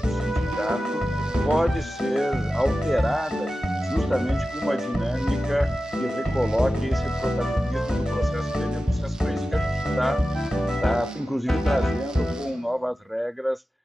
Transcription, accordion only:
0.04 B4
0.21 B4
1.68 G5
2.17 F#5
2.50 E5
2.67 D5
2.82 E5
2.98 A5
3.48 F#5
3.81 E5
3.98 D5
4.14 F#5
4.31 E5
4.79 D5
4.96 B4
5.13 B4
5.44 D5
5.61 E5
6.92 E5
7.40 D5
7.73 C5
7.90 B4
8.06 D5
9.52 E5
10.02 D5
10.35 G5
10.52 D5
10.68 E5
10.84 B4 E5 G5
11.48 B4 E5 G5
11.65 B4 E5 G5
11.82 B4 E5 G5
12.15 E5

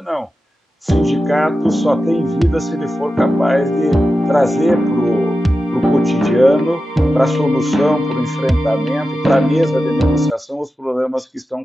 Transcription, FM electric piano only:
0.89 F3 A#3 D4 G4
3.17 F3 A#3 D4 G4
3.92 F3 A#3 D4 G4
5.83 F3 A#3 D4 G4
6.96 D#3 C4 D4 A#4
9.24 D#3 C4 D4 A#4
10.00 D#3 C4 D4 A#4

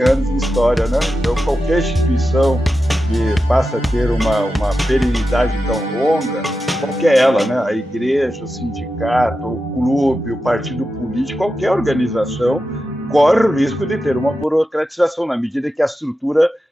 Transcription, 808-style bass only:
0.06 E1
0.77 E1
1.24 E1
1.95 D2
2.66 D2
3.37 D2
3.84 G1
4.55 G1
5.02 G1

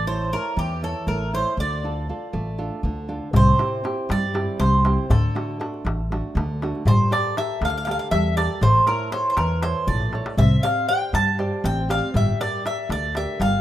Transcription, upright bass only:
Already playing: A1
0.57 E2
1.07 A1
1.57 D2
2.33 A1
2.83 D2
3.33 C2
4.10 G2
4.60 C2
5.10 D2
5.85 A1
6.35 D2
6.85 G1
7.61 D2
8.11 E2
8.61 A1
9.37 E2
9.87 A#1
10.37 C2
11.13 G2
11.64 A1
12.14 G1
12.89 D2
13.40 G1

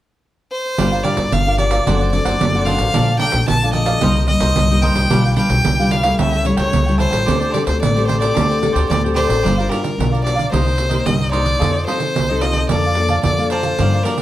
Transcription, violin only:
0.52 C5
1.04 D5
1.32 F5
1.58 D5
2.12 D5
2.66 F5
3.19 G5
3.48 A5
3.74 D#5
4.29 D#5
4.82 G5
5.36 G5
5.91 F5
6.20 E5
6.46 C#5
6.58 C#5
7.00 C5
7.54 D5
7.67 C5
7.82 D5
8.08 C5
8.20 D5
8.89 D5
9.16 C5
9.69 A#4
10.24 D5
10.52 C5
11.06 D#5
11.32 D5
11.87 C5
12.42 D#5
12.69 D5
13.25 D5
13.51 C5
14.04 A#4

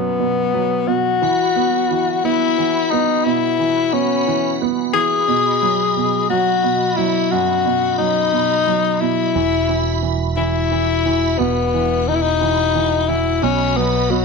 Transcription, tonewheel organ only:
1.23 F#4 F#5 B5
5.29 D#5
9.36 E5
11.40 F#5
13.42 F#4 D#5 B5

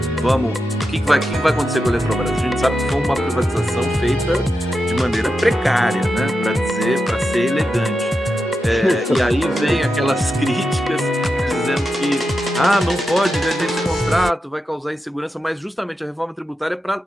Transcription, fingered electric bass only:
Already playing: D#2
0.29 G#2
1.34 C#2
1.86 G#1
2.38 C#2
3.16 F2
3.94 C2
4.47 F2

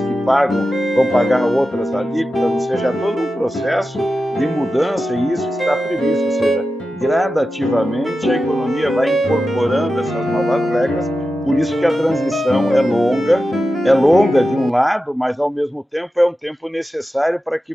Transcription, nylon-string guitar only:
Already playing: A#2 G3 D4 F4
0.29 F3
0.49 G3 D4 F4
1.10 G3 D4 F4 A#4
1.71 A#3 E4 G4
1.92 C3
2.33 A#3 E4 G4
2.73 F3 A3 E4 G4
2.93 A3 E4 G4
3.54 C3 A3 E4 G4
3.94 A3 E4 G4
4.35 F3 A3 E4 G4
4.96 A3 D#4 F#4
5.16 F3
5.37 A3 D#4 F#4
5.98 A#3 C#4 G#4
6.39 C#4 G#4 C5
6.80 F3
7.00 C#4 G#4 C5
7.61 D#3 B3 C#4 G4
8.22 B3 C#4 G4
8.43 D#3
8.84 B3 C#4 G4
9.24 G#2 F3 A#3 C4
9.65 F3 A#3 C4
10.05 D#3
10.26 F3 A#3 C4
10.86 F2 D#3 A3 D4
11.48 D#3 A3 D4
11.68 C3
12.08 D#3 A3 D4
12.49 A#2 G3 C4 D4
12.90 G3 C4 D4
13.31 F3
13.51 G3 C4 D4
14.12 D#3 F#3 C#4 F4

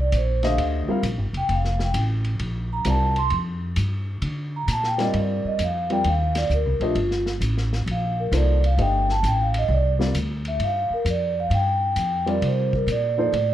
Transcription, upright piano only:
0.43 D3 A3 G4 C5 D#5
0.88 G3 C4 F4 A#4 F5
2.85 G3 C4 F4 A#4 D5
4.98 G3 C4 F4 A#4 D5
5.90 G3 C4 F4 A#4 D5
6.81 A3 D4 G4 C5 D#5
8.32 F3 A#3 D#4 A4 C5
8.78 A3 D4 G4 C5 D#5
9.99 G3 C4 F4 A#4 D5
12.26 G3 C4 F4 A#4 D5
13.17 F3 A#3 D#4 A4 C5

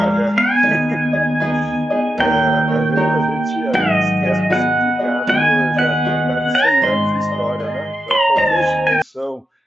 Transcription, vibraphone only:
Already playing: G#3
0.36 B3
2.19 A#3
3.74 F#3
4.52 B3
5.30 B3
5.78 B4
6.54 C#5
6.82 D#5
8.08 C#5
8.36 C5
8.87 A#4

